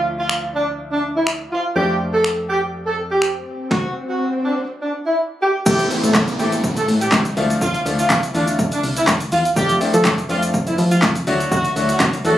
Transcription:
Already playing: D2 F3 A3 D4 E4
0.18 F4
0.29 finger snap
0.54 D4
0.91 D4
1.16 E4
1.27 finger snap
1.51 F4
1.75 F2 F3 A3 C4 D4 G4, swell
2.13 A4
2.24 finger snap
2.49 G4
2.86 A4
3.10 G4
3.22 finger snap
3.70 F#4, kick, snare
4.09 F#4
4.44 D4
4.81 D4
5.06 E4
5.42 G4
5.66 A1 E3 A3 C4 E4 G4 A4, kick, crash, downlifter, shaker
5.79 closed hi-hat, shaker
5.91 E3 A3 C4 E4 G4, open hi-hat, shaker
6.04 A2 A4, closed hi-hat, shaker
6.14 A1, kick, snare, clap, shaker
6.28 closed hi-hat, shaker
6.39 A1 E3 A3 C4 E4 G4 A4, open hi-hat, shaker
6.52 closed hi-hat, shaker
6.64 kick, shaker
6.77 A1 A4, closed hi-hat, shaker
6.88 A2, open hi-hat, shaker
7.01 G4, closed hi-hat, shaker
7.12 A1, kick, snare, clap, shaker
7.25 closed hi-hat, shaker
7.37 D2 F3 A3 D4 E4 F4, open hi-hat, shaker
7.50 closed hi-hat, shaker
7.61 D2 F4, kick, shaker
7.74 closed hi-hat, shaker
7.86 D2 F3 A3 D4 E4 F4, open hi-hat, shaker
7.99 F4, closed hi-hat, shaker
8.10 kick, snare, clap, shaker
8.23 closed hi-hat, shaker
8.34 E2 D3 A3 D4 E4 F4, open hi-hat, shaker
8.48 closed hi-hat, shaker
8.59 kick, shaker
8.72 D4, closed hi-hat, shaker
8.83 C2, open hi-hat, shaker
8.96 E4, closed hi-hat, shaker
9.07 D2, kick, snare, clap, shaker
9.20 closed hi-hat, shaker
9.32 E2 F4, open hi-hat, shaker
9.45 closed hi-hat, shaker
9.56 F2 F3 A3 C4 D4 F4 G4, kick, shaker
9.69 closed hi-hat, shaker
9.80 F3 A3 C4 D4 E4, open hi-hat, shaker
9.94 F3 A4, closed hi-hat, shaker
10.05 F2, kick, snare, clap, shaker
10.18 closed hi-hat, shaker
10.29 F2 F3 A3 C4 D4 F4, open hi-hat, shaker
10.43 closed hi-hat, shaker
10.54 kick, shaker
10.67 F2 E4, closed hi-hat, shaker
10.78 F3, open hi-hat, shaker
10.91 F4, closed hi-hat, shaker
11.02 F2, kick, snare, clap, shaker
11.15 closed hi-hat, shaker
11.27 D2 F#3 A3 D4 E4 F#4, open hi-hat, shaker
11.40 closed hi-hat, shaker
11.52 D2 F#4, kick, shaker
11.65 closed hi-hat, shaker
11.76 D2 F#3 A3 D4 E4 F#4, open hi-hat, shaker
11.89 F#4, closed hi-hat, shaker
12.00 kick, snare, clap, shaker
12.13 closed hi-hat, shaker
12.25 E2 F#3 A3 D4 E4 F#4 A4, open hi-hat, shaker

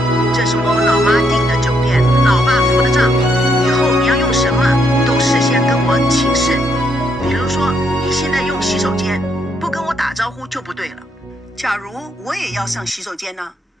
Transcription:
Already playing: B1 B2 G#3 E4 G#4 B4 E5 B5
0.01 F#4
0.23 G#4
0.45 B4
0.64 G#4 E5 E6
0.88 E4
1.08 G#4 C#5 C#6
1.31 E5
1.49 G#4 B4 B5
1.72 B4
1.92 B1 B2 F#3 C#4 F#4 C#5 C#6
2.16 C#4
2.38 F#4
2.59 E4
2.80 F#4
3.01 A#4
3.22 F#4 C#5 F#5 F#6
3.45 C#4
3.64 F#4 D#5 D#6
3.87 C#5
4.06 F#4 C#5 C#6
4.11 C#6
4.30 A#4
4.50 B1 B2 E3 E4 G#4 C#5 G#5
4.73 C#4
4.97 E4
5.18 D#4
5.42 E4
5.65 D#5
5.86 E4 C#5 C#6
6.11 C#4
6.33 E4
6.56 C#5
6.75 E4 B4 B5
6.99 D#5
7.20 F#1 F#2 F#3 C#4 F#4 A#4 C#5 A#5
7.44 C#4
7.68 F#4
7.89 E4
8.12 F#4
8.35 C#5
8.55 G#3 F#4
8.80 C#4
9.01 F#3 F#4
9.23 C#5
9.44 G#3 F#4
9.68 C#5
9.89 B1 B2
10.33 B3 D#4 F#4
11.20 B1 B2 F#4 B4
11.63 B3 D#4 F#4
12.50 A#1 A#2 G#3 C#4 F#4

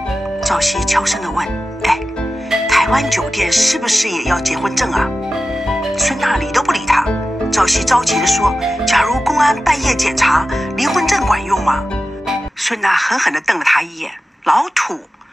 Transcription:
0.05 G2 G4 B4 D5 G5 B5, bombo low
0.40 B4 D5 G5 B5, bombo rim, bombo low
0.57 B4 D5 B5, bombo low
0.74 G3 G4 B4 D5 G5 B5
0.78 B3 D4, bombo low
1.10 B4 D5 G5 B5, bombo rim
1.27 B4 D5 B5, bombo low
1.45 A2 E4 A4 C5 E5 A5, bombo low
1.81 E4 A4 E5 A5, bombo rim, bombo low
1.98 E4 A4 A5, bombo low
2.16 A3 C4 E4 A4 C5 E5 A5, bombo low
2.51 E4 A4 E5 A5, bombo rim
2.68 E4 A4 A5, bombo low
2.86 A2 E4 A4 C5 E5 A5, bombo low
3.02 E5
3.20 E4 A4 D5 E5 A5, bombo rim, bombo low
3.38 E4 A4 C5 A5, bombo low
3.55 A3 C4 E4 A4 C5 E5 A5
3.89 E4 A4 E5 A5
4.09 E4 A4 A5
4.24 C3 E4 G4 C5 E5 G5, bombo low
4.59 G3 C4 E4 C5 E5 G5
4.79 E4 C5 G5, bombo low
4.94 G2 E4 G4 C5 E5 G5, bombo low
5.22 G5
5.30 G3 C4 E4 C5 E5 G5, bombo rim
5.48 E4 C5 G5, bombo low
5.64 G2 G4 B4 D5 G5 B5, bombo low
5.83 D5
5.99 G3 B3 D4 B4 D5 G5 B5, bombo rim, bombo low
6.19 B4 D5 B5
6.35 D3 G4 B4 D5 G5 B5, bombo low
6.69 G3 B3 D4 B4 D5 G5 B5, bombo rim
6.88 B4 D5 B5, bombo low
7.05 A2 E4 A4 C5 E5 A5, bombo low
7.39 A3 C4 E4 A4 E5 A5, bombo rim, bombo low
7.58 E4 A4 A5, bombo low
7.75 E2 E4 A4 C5 E5 A5, bombo low
8.09 A3 C4 E4 A4 E5 G5 A5, bombo rim
8.26 E4 A4 A5, bombo low
8.43 F2 A4 C5 F5, bombo low
8.61 F5
8.77 A3 C4 F4 A4 C5 F5, bombo rim, bombo low
8.95 C5 E5 F5, bombo low
9.11 C3 A4 C5, bombo low
9.49 A3 C4 F4 A4 C5 F5, bombo rim
9.66 C5 F5, bombo low
9.83 C3 E4 G4 C5 E5 C6, bombo low
10.18 G3 C4 E4 C5 E5 C6, bombo rim, bombo low
10.35 E4 E5 C6, bombo low
10.51 G2 E4 G4 C5 E5 C6, bombo low
10.87 G3 C4 E4 C5 E5 G5 C6, bombo rim
11.04 E4 E5 C6, bombo low
11.21 G2 G4 B4 D5 G5 B5, bombo low
11.56 G3 B3 D4 B4 D5 G5 B5, bombo rim, bombo low
11.73 B4 D5 B5, bombo low
11.90 D3 G4 B4 D5 G5 B5, bombo low
12.25 G3 B3 D4 B4 D5 G5 B5, bombo rim
12.43 B4 D5 B5, bombo low

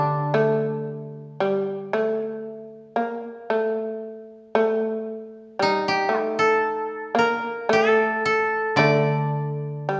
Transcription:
Already playing: D3 A3 D4 G4 A4
0.34 A3
1.40 G3
1.93 A3
2.96 A#3
3.50 A3
4.55 A3
5.59 G3 D#4
5.88 G4
6.09 A3
6.20 D#4
6.39 A4
7.15 A#3 A#4
7.69 A3 A4
8.25 A4
8.76 D3 A3 D5
9.89 G3

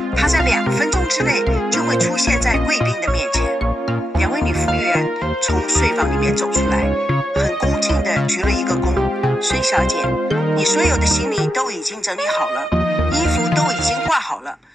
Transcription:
Already playing: G#3 C4 F4
0.13 C2 C4
0.26 C2
0.39 C2 F4 F5
0.66 C3 G4 A#4
0.93 C2 G#4 C5
1.20 C2 G#3 C4 F4 A#4 C5
1.47 C2 F5
1.59 G#4
1.73 A#2 A#3 C#4 F4 C5 F6
2.00 F3
2.27 A#1 A#3 C#5
2.40 A#1
2.53 A#1 C#4 D#5
2.80 A#2 F4
3.07 A#1 C#5 F5
3.34 A#1 A#3 C#4 F4 A#5
3.61 A#1 C#6
3.88 A#2 F6
4.14 D#2 F3 A#3 D#4 F4
4.41 D#2 A#3
4.55 D#2
4.68 D#2 D#4 F5
4.95 D#3 F4 A#4
5.21 D#2 C5 F5
5.48 D#2 A#3 D#4 G4 A#4 A#5
5.75 D#2 D#6
6.02 C#2 G#3 C#4 F4 G#4 F5
6.29 G#3
6.55 C#2 C#4 C5
6.69 C#2
6.82 C#2 D#4 C#5
7.09 C#3 F4
7.36 C#2 G#4 D#5
7.63 C#2 G#3 C#4 F4 C#5
7.89 C#2 D#5
8.16 C#3 F5
8.43 C2 G#3 C4 F4
8.70 C2 C4
8.83 C2
8.96 C2 F4 G4
9.23 C3 G4 G#4
9.50 C2 G#4 C5
9.77 C2 G#3 C4 F4 C5
10.04 C2 F5
10.30 D#3 G3 A#3 D#4 A#4 G6
10.57 G3
10.84 D#2 A#3
10.97 D#2
11.11 D#2 D#4
11.34 D#3 G4 G#4
12.18 D#5
12.71 D#2 D#3 F3 A#3 D#4 F4 A#4 D#5
12.98 D#2 A#3
13.12 D#2 F5
13.25 D#2 D#4
13.52 D#3 F4
13.65 F5
13.79 D#2 F5
14.05 D#2 A#5

